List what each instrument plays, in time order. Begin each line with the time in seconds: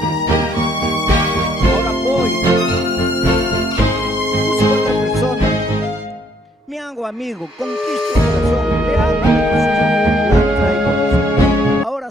Already playing: trombone section D#3 G3, french horn section A#3 D#4, violin section A#5
0.01 double bass section D#2, cello section D#2, viola section A#3 G4, violin section A#3 G4
0.28 double bass section D#2, cello section D#2, viola section A#3 G4, violin section G4 D#5
0.55 cello section D#2, double bass section D#2, viola section A#3 G4, violin section D#4 A#4 C#6
0.81 double bass section D#2, cello section D#2, violin section A#3 G4, viola section A#3 G4
1.09 double bass section D#2, cello section D#2, viola section A#3 G4, violin section G4 D#5, taiko
1.36 cello section D#2, double bass section D#2, viola section A#3 G4, violin section D#4 A#4
1.62 double bass section F1, cello section F2, trombone section C3 A3, viola section A3 F4, french horn section C4 F4, violin section A4 C5 C6, taiko
2.16 double bass section F1, cello section F2, viola section A3 F4, violin section C4 F4 C6
2.43 double bass section F1, cello section F2, viola section A3 F4, violin section A4 C5
2.58 violin section D#6
2.70 double bass section F1, cello section F2, viola section A3 F4, violin section F4 A4 F6
2.97 double bass section F1, cello section F2, viola section A3 F4, violin section C4 F4
3.24 double bass section F1, cello section F2, viola section A3 F4, violin section A4 C5, taiko
3.52 double bass section F1, cello section F2, viola section A3 F4, violin section F4 A4
3.78 double bass section G#1, cello section G#2, trombone section D#3 G#3, french horn section C4 G#4, viola section C4 D#4, violin section G#4 C5 C6, taiko
4.32 double bass section G#1, cello section G#2, viola section C4 D#4, violin section C4 D#4
4.58 double bass section G#1, cello section G#2, viola section C4 D#4, violin section G#4 C5
4.86 double bass section G#1, cello section G#2, viola section C4 D#4, violin section D#4 G#4 G#5
5.13 double bass section G#1, cello section G#2, viola section C4 D#4, violin section C4 D#4
5.41 double bass section G#1, cello section G#2, viola section C4 D#4, violin section G#4 C5 D#5, taiko
5.68 double bass section G#1, cello section G#2, viola section C4 D#4, violin section D#4 G#4
5.83 violin section F5
5.96 cymbal swell
7.61 flute G#4, trumpet D5
8.15 double bass section D#2, cello section D#2, trombone section D#3 G#3, timpani D#3, string section G#3 D#4 G#4 A#4, french horn section A#3 G#4, viola section A#3, violin section D#4 G#4, flute A#4, trumpet D#5, taiko, sub drop
8.42 double bass section D#2, cello section D#2, viola section A#3, violin section C#4, taiko low
8.70 double bass section D#2, cello section D#2, viola section A#3, violin section D#4
8.96 double bass section D#2, cello section D#2, violin section A#3, viola section A#3, taiko low
9.23 double bass section D#2, cello section D#2, viola section A#3, violin section D#4, flute D#5, trumpet G5, taiko
9.50 double bass section D#2, cello section D#2, viola section A#3, violin section C#4
9.77 double bass section D#2, cello section D#2, viola section A#3, violin section D#4
10.04 double bass section D#2, cello section D#2, violin section A#3, viola section A#3
10.30 double bass section F1, cello section F2, trombone section C#3, viola section G#3, violin section C#4, string section C#4 C#5, french horn section C#4, flute C#5, trumpet F5, taiko
10.58 double bass section F1, cello section F2, viola section G#3, violin section C4, taiko low
10.85 double bass section F1, cello section F2, viola section G#3, violin section C#4
11.11 double bass section F1, cello section F2, violin section G#3, viola section G#3, taiko low
11.38 double bass section F1, cello section F2, viola section G#3, violin section C#4, flute G#4, trumpet C#5, taiko
11.65 double bass section F1, cello section F2, viola section G#3, violin section C4